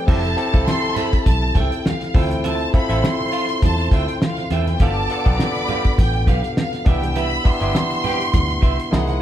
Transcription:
Already playing: tine electric piano F3 G4 B4
0.06 fingered electric bass F1, tine electric piano C4 E4 G4 A4, string section A4 A5, clean electric guitar A4 C5 E5, violin section A5, kick, crash, muted conga
0.25 closed hi-hat
0.37 tine electric piano C4 E4 G4 A4, muted clean electric guitar stroke, closed hi-hat
0.52 fingered electric bass C2, tine electric piano C4 E4 G4 A4, clean electric guitar A4 C5 F5, kick, closed hi-hat
0.67 violin section C6, snare, high conga
0.84 muted clean electric guitar stroke
0.95 clean electric guitar A4 C5 E5, violin section B5, closed hi-hat, low conga
1.13 muted clean electric guitar stroke, kick, closed hi-hat
1.26 fingered electric bass B1, violin section A5, kick, closed hi-hat, muted conga
1.43 muted clean electric guitar stroke
1.55 fingered electric bass C2, clean electric guitar A4 C5 E5, violin section G5, kick, closed hi-hat, muted conga, low conga
1.72 muted clean electric guitar stroke, closed hi-hat
1.85 violin section F5, muted clean electric guitar stroke, snare, high conga
2.01 muted clean electric guitar stroke, snare, closed hi-hat
2.14 fingered electric bass D2, tine electric piano C4 E4 F4 A4, clean electric guitar F4 C5 E5, string section C5 C6, kick, open hi-hat, high conga
2.18 violin section G5
2.30 muted clean electric guitar stroke, closed hi-hat, high conga
2.44 clean electric guitar F4 C5 E5, violin section A5, closed hi-hat, muted conga
2.60 closed hi-hat
2.73 tine electric piano C4 E4 F4 A4, muted clean electric guitar stroke, kick, closed hi-hat
2.77 violin section B5
2.89 fingered electric bass A1, tine electric piano C4 E4 F4 A4, clean electric guitar F4 C5 E5, closed hi-hat
3.04 violin section C6, snare, high conga
3.19 muted clean electric guitar stroke
3.32 clean electric guitar F4 C5 F5, closed hi-hat
3.49 muted clean electric guitar stroke, closed hi-hat
3.62 fingered electric bass E2, violin section A5, muted clean electric guitar stroke, kick, closed hi-hat, muted conga, low conga
3.79 muted clean electric guitar stroke, closed hi-hat
3.91 fingered electric bass D2, clean electric guitar F4 C5 E5, kick, closed hi-hat
3.96 violin section G5
4.08 muted clean electric guitar stroke, closed hi-hat
4.22 violin section F5, muted clean electric guitar stroke, snare, high conga
4.37 muted clean electric guitar stroke, snare, closed hi-hat
4.50 fingered electric bass E2, clean electric guitar F4 C5 E5, string section G4 G5, violin section G5, closed hi-hat, high conga
4.58 string section A4 A5
4.66 string section B4 B5, muted clean electric guitar stroke, closed hi-hat, high conga
4.72 string section C5 C6
4.78 fingered electric bass G1, tine electric piano B3, clean electric guitar G4 B4 F5, string section D5 D6, kick, closed hi-hat, muted conga
4.82 tine electric piano D4 F4 A4, violin section A5
5.10 tine electric piano B3 D4 F4 A4, muted clean electric guitar stroke, closed hi-hat
5.25 fingered electric bass B1, tine electric piano B3 D4 F4 A4, clean electric guitar G4 B4 G5, kick, closed hi-hat
5.35 violin section A#5
5.40 violin section B5, snare, high conga
5.54 muted clean electric guitar stroke, closed hi-hat
5.68 clean electric guitar G4 B4 F5, closed hi-hat, low conga
5.84 muted clean electric guitar stroke, kick, closed hi-hat
5.98 fingered electric bass A1, violin section G5, kick, closed hi-hat, muted conga
6.13 muted clean electric guitar stroke
6.27 fingered electric bass B1, clean electric guitar G4 B4 F5, violin section F5, kick, closed hi-hat, muted conga, low conga
6.43 muted clean electric guitar stroke, closed hi-hat
6.57 violin section F5, muted clean electric guitar stroke, snare, high conga
6.72 muted clean electric guitar stroke, snare, closed hi-hat
6.85 fingered electric bass C2, tine electric piano B3 D4 E4 G4, clean electric guitar G4 B4 E5, string section E5 E6, kick, closed hi-hat, high conga
6.89 violin section G5
7.02 muted clean electric guitar stroke, closed hi-hat, high conga
7.16 clean electric guitar G4 B4 E5, violin section B5, closed hi-hat, muted conga
7.44 tine electric piano B3 D4 E4 G4, violin section C6, muted clean electric guitar stroke, kick, closed hi-hat
7.60 fingered electric bass G1, tine electric piano B3 D4 E4 G4, clean electric guitar G4 B4 E5, closed hi-hat
7.75 snare, high conga
7.91 muted clean electric guitar stroke, closed hi-hat
8.04 horn section E3 G3 C4 G4, clean electric guitar G4 B4 G5, closed hi-hat, low conga
8.20 muted clean electric guitar stroke, closed hi-hat
8.34 fingered electric bass D2, kick, closed hi-hat, muted conga, low conga
8.48 muted clean electric guitar stroke, closed hi-hat
8.61 fingered electric bass C2, clean electric guitar G4 B4 E5, kick, closed hi-hat
8.78 muted clean electric guitar stroke, closed hi-hat
8.91 fingered electric bass C2, tine electric piano A#3 D#4 E4 G#4, string section C5 C6, violin section F#5, muted clean electric guitar stroke, snare, high conga
8.99 string section E4 E5
9.07 string section F#4 F#5, muted clean electric guitar stroke, snare, closed hi-hat
9.15 string section G#4 G#5

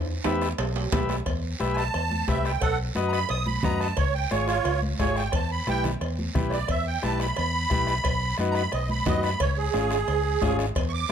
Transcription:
Already playing: fingered electric bass E2
0.24 fingered electric bass E2, transistor combo organ G4 B4 E5, bombo rim, high conga, high timbale, short guiro
0.42 bombo rim, short guiro
0.58 fingered electric bass B1, bombo rim, cowbell, low timbale, long guiro
0.76 low timbale
0.92 fingered electric bass B1, transistor combo organ G4 B4 E5, bombo low, bombo rim, high conga, low conga, low timbale, short guiro
1.09 bombo rim, low timbale, short guiro
1.26 fingered electric bass E2, bombo low, bombo rim, cowbell, long guiro
1.60 fingered electric bass B1, transistor combo organ G4 B4 E5, bombo rim, high conga, short guiro
1.73 accordion G#5, bombo rim
1.77 accordion A5, short guiro
1.94 fingered electric bass E2, bombo rim, cowbell, long guiro
2.11 high conga
2.28 fingered electric bass C2, transistor combo organ G4 B4 E5, accordion E5, bombo low, bombo rim, high conga, low timbale, short guiro
2.45 accordion G5, bombo rim, short guiro
2.61 fingered electric bass B1, accordion A4 F#5, bombo low, bombo rim, cowbell, long guiro
2.95 fingered electric bass F#2, transistor combo organ F#4 B4 D#5, bombo rim, high conga, short guiro
3.08 accordion A#5
3.13 accordion B5, bombo rim, short guiro
3.29 fingered electric bass B1, accordion D#6, bombo rim, cowbell, long guiro
3.46 accordion B5, high conga
3.63 fingered electric bass F#2, transistor combo organ F#4 B4 D#5, accordion A#5, bombo low, bombo rim, high conga, low conga, short guiro
3.80 accordion A5, bombo rim, short guiro
3.97 fingered electric bass C#2, accordion C#5, bombo low, bombo rim, cowbell, long guiro
4.15 accordion G5
4.31 fingered electric bass G#1, transistor combo organ F4 G#4 C#5, accordion C#5, bombo rim, high conga, short guiro
4.47 accordion F4 C#5, bombo rim, short guiro
4.65 fingered electric bass C#2, bombo rim, cowbell, long guiro
4.83 high conga
4.99 fingered electric bass G#1, transistor combo organ F4 G#4 C#5, accordion C#5, bombo low, bombo rim, high conga, low timbale, short guiro
5.16 accordion G5, bombo rim, short guiro
5.32 fingered electric bass E2, accordion A5, bombo low, bombo rim, cowbell, long guiro
5.51 accordion B5
5.67 fingered electric bass B1, transistor combo organ E4 G4 B4, accordion G5, bombo rim, high conga, short guiro
5.84 bombo rim, low conga, short guiro
6.01 fingered electric bass E2, bombo rim, cowbell, long guiro
6.19 high conga
6.35 fingered electric bass B1, transistor combo organ E4 G4 B4, bombo low, bombo rim, high conga, low conga, short guiro
6.49 accordion C#5, bombo rim, short guiro
6.53 accordion D5
6.68 fingered electric bass E2, accordion E5, bombo low, bombo rim, cowbell, long guiro
6.87 accordion G5
7.02 fingered electric bass B1, transistor combo organ E4 G4 B4, accordion A5, bombo rim, high conga, short guiro
7.20 accordion B5, bombo rim, short guiro
7.36 fingered electric bass E2, accordion B5, bombo rim, cowbell, long guiro
7.70 fingered electric bass B1, transistor combo organ E4 G4 B4, bombo low, bombo rim, high conga, short guiro
7.87 bombo rim, short guiro
8.04 fingered electric bass B1, bombo low, bombo rim, cowbell, long guiro
8.38 fingered electric bass F#2, transistor combo organ D#4 F#4 B4, bombo rim, high conga, short guiro
8.51 accordion A#5, bombo rim, short guiro
8.56 accordion B5
8.72 fingered electric bass B1, accordion D#5, bombo rim, cowbell, long guiro
8.89 accordion B5, high conga
9.06 fingered electric bass F#2, transistor combo organ D#4 F#4 B4, accordion D#5, bombo low, bombo rim, high conga, low conga, low timbale, short guiro
9.23 accordion B5, bombo rim, short guiro
9.40 fingered electric bass C#2, accordion C#5, bombo low, bombo rim, cowbell, long guiro
9.58 accordion G#4
9.73 fingered electric bass G#1, transistor combo organ C#4 F4 G#4, bombo rim, high conga, short guiro
9.91 bombo rim, short guiro
10.08 fingered electric bass C#2, bombo rim, cowbell, long guiro
10.42 fingered electric bass G#1, transistor combo organ C#4 F4 G#4, bombo low, bombo rim, high conga, low timbale, short guiro
10.59 bombo rim, short guiro
10.75 fingered electric bass E2, bombo low, bombo rim, cowbell, long guiro
10.89 accordion C#6
10.94 accordion D6

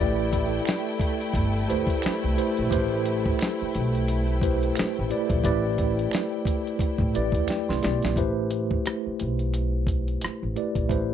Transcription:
Already playing: tine electric piano A3 E4, string section A3 E4 G5
0.00 upright bass A1, tine electric piano G4 B4 D5
0.18 shaker
0.32 kick, closed hi-hat, shaker
0.51 shaker
0.65 finger snap, snare, closed hi-hat, shaker
0.85 shaker
1.00 kick, closed hi-hat
1.20 closed hi-hat, shaker
1.34 upright bass G1, kick, closed hi-hat, shaker
1.53 shaker
1.68 upright bass D2, tine electric piano A3 E4 G4 B4 C5, closed hi-hat
1.87 kick, closed hi-hat, shaker
2.02 finger snap, muted upright bass stroke, closed hi-hat, shaker
2.06 snare
2.22 upright bass C2, shaker
2.36 tine electric piano A3 E4 G4 B4 C5, closed hi-hat, shaker
2.55 upright bass A#1, closed hi-hat, shaker
2.70 upright bass A1, tine electric piano A3 E4 G4 B4 C5, kick, closed hi-hat, shaker
2.90 shaker
3.05 closed hi-hat, shaker
3.23 kick, shaker
3.39 finger snap, snare, closed hi-hat, shaker
3.59 muted upright bass stroke, shaker
3.75 upright bass B1, closed hi-hat
3.93 closed hi-hat, shaker
4.07 closed hi-hat, shaker
4.26 shaker
4.41 tine electric piano A3 E4 G4 B4 C5, kick, closed hi-hat
4.61 closed hi-hat, shaker
4.75 finger snap, muted upright bass stroke, snare, closed hi-hat, shaker
4.96 upright bass A1, shaker
5.10 tine electric piano A3 E4 G4 B4 D5, closed hi-hat, shaker
5.30 upright bass A#1, kick, closed hi-hat, shaker
5.44 upright bass A1, tine electric piano A3 E4 G4 B4 D5, kick, closed hi-hat, shaker
5.65 shaker
5.78 kick, closed hi-hat, shaker
5.97 closed hi-hat, shaker
6.11 finger snap, snare, closed hi-hat, shaker
6.32 shaker
6.45 kick, closed hi-hat, shaker
6.66 closed hi-hat, shaker
6.79 kick, closed hi-hat, shaker
6.98 upright bass A2, kick, shaker
7.13 upright bass A1, tine electric piano A3 E4 G4 B4 D5, closed hi-hat, shaker
7.32 upright bass E2, kick, closed hi-hat, shaker
7.48 tine electric piano G5, finger snap, snare, closed hi-hat, shaker
7.68 upright bass C2, tine electric piano C6, snare, shaker
7.82 upright bass B1, tine electric piano A3 B3 E4 G4 D5, snare, closed hi-hat, shaker
8.02 upright bass A#1, snare, closed hi-hat, shaker
8.16 upright bass A1, tine electric piano A3 E4 G4 B4 C5, kick, closed hi-hat
8.51 closed hi-hat
8.71 kick
8.86 cross-stick, closed hi-hat
9.07 muted upright bass stroke
9.20 upright bass B1, closed hi-hat
9.39 closed hi-hat
9.54 closed hi-hat
9.87 kick, closed hi-hat
10.08 closed hi-hat
10.21 muted upright bass stroke, cross-stick, closed hi-hat
10.43 upright bass A1
10.56 tine electric piano A3 E4 G4 B4 D5, closed hi-hat
10.75 upright bass A#1, kick, closed hi-hat
10.89 upright bass A1, tine electric piano A3 E4 G4 B4 C5, kick, closed hi-hat

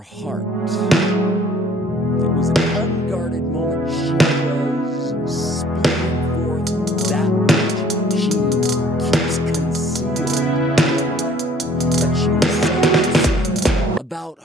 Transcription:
0.09 analog synth pad A2 F#3 G#3
0.91 snare
1.74 analog synth pad E2 B2 G#3
2.56 snare
3.38 analog synth pad C#3 B3 E4
4.20 snare
5.02 analog synth pad E2 B2 G#3
5.85 snare
6.67 analog synth pad A2 F#3, closed hi-hat
6.87 closed hi-hat
6.98 closed hi-hat
7.01 closed hi-hat
7.05 closed hi-hat
7.08 closed hi-hat
7.49 snare, closed hi-hat
7.70 closed hi-hat
7.90 closed hi-hat
8.11 closed hi-hat
8.31 analog synth pad E2 B2, closed hi-hat
8.52 closed hi-hat
8.63 closed hi-hat
8.65 closed hi-hat
8.69 closed hi-hat
8.72 closed hi-hat
9.13 snare, closed hi-hat
9.34 closed hi-hat
9.54 closed hi-hat
9.75 closed hi-hat
9.95 analog synth pad C#3 B3 E4, closed hi-hat
10.16 closed hi-hat
10.27 closed hi-hat
10.30 closed hi-hat
10.33 closed hi-hat
10.37 closed hi-hat
10.78 snare, closed hi-hat
10.98 closed hi-hat
11.19 closed hi-hat
11.39 closed hi-hat
11.60 analog synth pad E2 B2 G#3, closed hi-hat
11.80 closed hi-hat
11.92 closed hi-hat
11.94 closed hi-hat
11.98 closed hi-hat
12.01 closed hi-hat
12.42 snare, closed hi-hat, swell
12.63 snare, closed hi-hat
12.83 snare, closed hi-hat
12.94 snare
13.04 closed hi-hat
13.15 snare, closed hi-hat
13.24 analog synth pad A2 F#3 G#3, kick, snare, closed hi-hat, riser
13.45 closed hi-hat
13.56 closed hi-hat
13.59 closed hi-hat
13.62 kick, snare, closed hi-hat
13.65 closed hi-hat

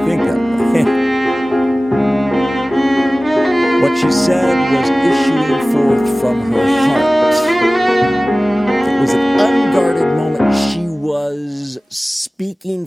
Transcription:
Already playing: upright piano C#2 C#3 C4 F4 G#4 A#4, cello G#3
0.18 cello C4 C#4, upright piano C4 F4 A#4
0.26 cello C4
0.33 cello A#3
0.59 upright piano C4 F4 G#4
0.85 upright piano C4 F4 G#4, cello C4
1.25 upright piano C4 F4 G#4
1.51 upright piano C4 F4 G#4
1.91 upright piano C#2 C#3 C4 F4 G#4, cello G#3
2.31 upright piano C4 F4 A#4, cello C4
2.71 upright piano C4 F4 G#4, cello C#4
2.96 upright piano C4 F4 G#4
3.25 cello D#4
3.35 upright piano C4 F4 G#4
3.45 cello F#4
3.51 cello F4
3.62 upright piano C4 F4 A#4
4.02 upright piano C#2 C#3 C4 F4 A#4, cello G#3
4.42 upright piano C4 F4 A#4, cello C4
4.82 upright piano C4 F4 A#4, cello C#4
5.09 upright piano C4 F4 G#4
5.36 cello C4
5.48 upright piano C4 F4 G#4
5.63 cello A#3
5.75 upright piano C4 F4 G#4
5.89 upright piano C#2 C#3 A#3 F#4 G#4
6.15 cello A#3
6.55 upright piano A#3 F#4 A#4, cello C#4
6.96 upright piano A#3 F#4 A#4, cello D#4
7.22 upright piano A#3 F#4 A#4
7.49 cello F4
7.61 upright piano A#3 F#4 G#4
7.75 cello F#4
7.88 upright piano A#3 F#4 A#4
8.01 upright piano C#2 C#3
8.27 cello G#3, upright piano A#3 F#4 G#4
8.67 upright piano A#3 F#4 A#4, cello C4
8.81 cello C#4
9.08 upright piano A#3 F#4 A#4, cello C#4
9.34 upright piano A#3 F#4 A#4
9.74 upright piano A#3 F#4 G#4
10.00 upright piano A#3 F#4 G#4
10.39 upright piano C#2 C#4 D#4 F4, cello G#3

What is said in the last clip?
think that way. what she said was issuing forth from her heart. It was an unguarded moment. She was speaking